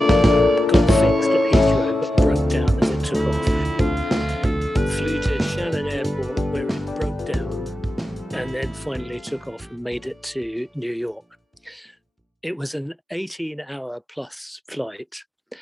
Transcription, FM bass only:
0, 0, Header, 1, 2, 480
1, 0, Start_track
1, 0, Key_signature, -1, "minor"
1, 0, Tempo, 645161
1, 1617, Time_signature, 4, 2, 24, 8
1, 10532, End_track
2, 0, Start_track
2, 0, Title_t, "FM bass"
2, 0, Program_c, 0, 39
2, 69, Note_on_c, 0, 34, 114
2, 161, Note_off_c, 0, 34, 0
2, 176, Note_on_c, 0, 34, 106
2, 344, Note_off_c, 0, 34, 0
2, 551, Note_on_c, 0, 34, 109
2, 642, Note_off_c, 0, 34, 0
2, 657, Note_on_c, 0, 33, 105
2, 825, Note_off_c, 0, 33, 0
2, 1139, Note_on_c, 0, 33, 113
2, 1306, Note_off_c, 0, 33, 0
2, 1620, Note_on_c, 0, 38, 104
2, 1965, Note_off_c, 0, 38, 0
2, 2101, Note_on_c, 0, 38, 100
2, 2273, Note_off_c, 0, 38, 0
2, 2337, Note_on_c, 0, 38, 92
2, 2510, Note_off_c, 0, 38, 0
2, 2581, Note_on_c, 0, 38, 97
2, 2753, Note_off_c, 0, 38, 0
2, 2821, Note_on_c, 0, 38, 98
2, 2993, Note_off_c, 0, 38, 0
2, 3061, Note_on_c, 0, 38, 101
2, 3233, Note_off_c, 0, 38, 0
2, 3301, Note_on_c, 0, 38, 100
2, 3472, Note_off_c, 0, 38, 0
2, 3540, Note_on_c, 0, 31, 93
2, 3885, Note_off_c, 0, 31, 0
2, 4018, Note_on_c, 0, 31, 99
2, 4191, Note_off_c, 0, 31, 0
2, 4260, Note_on_c, 0, 31, 100
2, 4432, Note_off_c, 0, 31, 0
2, 4496, Note_on_c, 0, 31, 98
2, 4670, Note_off_c, 0, 31, 0
2, 4740, Note_on_c, 0, 31, 99
2, 4912, Note_off_c, 0, 31, 0
2, 4978, Note_on_c, 0, 31, 98
2, 5151, Note_off_c, 0, 31, 0
2, 5221, Note_on_c, 0, 31, 100
2, 5393, Note_off_c, 0, 31, 0
2, 5460, Note_on_c, 0, 33, 91
2, 5805, Note_off_c, 0, 33, 0
2, 5938, Note_on_c, 0, 33, 97
2, 6111, Note_off_c, 0, 33, 0
2, 6182, Note_on_c, 0, 33, 89
2, 6353, Note_off_c, 0, 33, 0
2, 6420, Note_on_c, 0, 33, 95
2, 6592, Note_off_c, 0, 33, 0
2, 6661, Note_on_c, 0, 33, 102
2, 6833, Note_off_c, 0, 33, 0
2, 6897, Note_on_c, 0, 33, 91
2, 7070, Note_off_c, 0, 33, 0
2, 7140, Note_on_c, 0, 33, 94
2, 7312, Note_off_c, 0, 33, 0
2, 7381, Note_on_c, 0, 34, 98
2, 7726, Note_off_c, 0, 34, 0
2, 7859, Note_on_c, 0, 34, 93
2, 8031, Note_off_c, 0, 34, 0
2, 8100, Note_on_c, 0, 34, 87
2, 8272, Note_off_c, 0, 34, 0
2, 8341, Note_on_c, 0, 34, 101
2, 8512, Note_off_c, 0, 34, 0
2, 8580, Note_on_c, 0, 34, 99
2, 8752, Note_off_c, 0, 34, 0
2, 8822, Note_on_c, 0, 34, 99
2, 8993, Note_off_c, 0, 34, 0
2, 9061, Note_on_c, 0, 34, 96
2, 9232, Note_off_c, 0, 34, 0
2, 10532, End_track
0, 0, End_of_file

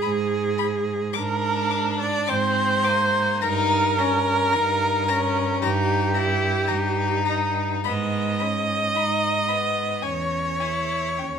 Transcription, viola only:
0, 0, Header, 1, 2, 480
1, 0, Start_track
1, 0, Tempo, 1123596
1, 1460, Time_signature, 4, 2, 24, 8
1, 1937, Tempo, 1071429
1, 2897, Tempo, 1162791
1, 3377, Tempo, 1090909
1, 4337, Tempo, 1169591
1, 4897, End_track
2, 0, Start_track
2, 0, Title_t, "Viola"
2, 0, Program_c, 0, 41
2, 0, Note_on_c, 0, 68, 112
2, 493, Note_on_c, 0, 70, 114
2, 500, Note_off_c, 0, 68, 0
2, 851, Note_off_c, 0, 70, 0
2, 853, Note_on_c, 0, 74, 119
2, 978, Note_on_c, 0, 72, 127
2, 985, Note_off_c, 0, 74, 0
2, 1463, Note_on_c, 0, 70, 126
2, 1469, Note_off_c, 0, 72, 0
2, 2423, Note_off_c, 0, 70, 0
2, 2425, Note_on_c, 0, 67, 127
2, 3123, Note_off_c, 0, 67, 0
2, 3136, Note_on_c, 0, 63, 99
2, 3374, Note_off_c, 0, 63, 0
2, 3382, Note_on_c, 0, 75, 118
2, 4340, Note_on_c, 0, 73, 106
2, 4346, Note_off_c, 0, 75, 0
2, 4897, Note_off_c, 0, 73, 0
2, 4897, End_track
0, 0, End_of_file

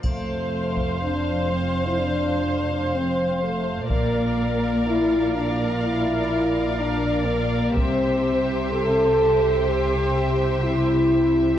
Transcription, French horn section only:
0, 0, Header, 1, 2, 480
1, 0, Start_track
1, 0, Key_signature, -1, "major"
1, 0, Tempo, 500000
1, 11119, End_track
2, 0, Start_track
2, 0, Title_t, "French horn section"
2, 0, Program_c, 0, 60
2, 29, Note_on_c, 0, 57, 53
2, 920, Note_off_c, 0, 57, 0
2, 967, Note_on_c, 0, 62, 51
2, 1418, Note_off_c, 0, 62, 0
2, 1433, Note_on_c, 0, 60, 42
2, 1774, Note_on_c, 0, 64, 44
2, 1776, Note_off_c, 0, 60, 0
2, 1889, Note_off_c, 0, 64, 0
2, 1891, Note_on_c, 0, 62, 50
2, 2814, Note_on_c, 0, 60, 58
2, 2817, Note_off_c, 0, 62, 0
2, 3278, Note_off_c, 0, 60, 0
2, 3282, Note_on_c, 0, 57, 48
2, 3735, Note_off_c, 0, 57, 0
2, 3744, Note_on_c, 0, 58, 60
2, 4652, Note_off_c, 0, 58, 0
2, 4665, Note_on_c, 0, 64, 72
2, 5123, Note_on_c, 0, 62, 55
2, 5131, Note_off_c, 0, 64, 0
2, 5475, Note_off_c, 0, 62, 0
2, 5482, Note_on_c, 0, 65, 57
2, 5588, Note_on_c, 0, 64, 72
2, 5597, Note_off_c, 0, 65, 0
2, 6501, Note_off_c, 0, 64, 0
2, 6524, Note_on_c, 0, 62, 67
2, 6969, Note_on_c, 0, 58, 58
2, 6987, Note_off_c, 0, 62, 0
2, 7438, Note_on_c, 0, 60, 77
2, 7441, Note_off_c, 0, 58, 0
2, 8190, Note_off_c, 0, 60, 0
2, 8354, Note_on_c, 0, 69, 89
2, 9273, Note_off_c, 0, 69, 0
2, 9284, Note_on_c, 0, 67, 69
2, 10216, Note_on_c, 0, 64, 79
2, 10220, Note_off_c, 0, 67, 0
2, 11119, Note_off_c, 0, 64, 0
2, 11119, End_track
0, 0, End_of_file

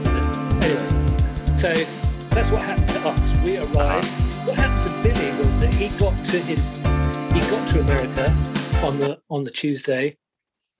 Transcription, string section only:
0, 0, Header, 1, 2, 480
1, 0, Start_track
1, 0, Tempo, 566038
1, 49, Time_signature, 4, 2, 24, 8
1, 7695, End_track
2, 0, Start_track
2, 0, Title_t, "String section"
2, 0, Program_c, 0, 48
2, 0, Note_on_c, 0, 50, 80
2, 0, Note_on_c, 0, 57, 78
2, 0, Note_on_c, 0, 60, 73
2, 0, Note_on_c, 0, 65, 88
2, 1932, Note_off_c, 0, 57, 0
2, 1933, Note_off_c, 0, 60, 0
2, 1934, Note_off_c, 0, 50, 0
2, 1963, Note_on_c, 0, 55, 80
2, 1965, Note_on_c, 0, 50, 81
2, 1969, Note_on_c, 0, 59, 79
2, 5772, Note_off_c, 0, 55, 0
2, 5775, Note_off_c, 0, 59, 0
2, 5810, Note_on_c, 0, 57, 76
2, 5812, Note_on_c, 0, 60, 78
2, 7695, Note_off_c, 0, 50, 0
2, 7695, Note_off_c, 0, 57, 0
2, 7695, Note_off_c, 0, 60, 0
2, 7695, Note_off_c, 0, 65, 0
2, 7695, End_track
0, 0, End_of_file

